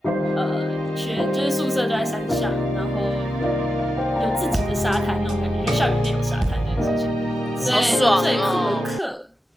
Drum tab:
HH |------|------|xxxxxx|------|
SD |------|------|---r--|------|
BD |------|------|o----o|------|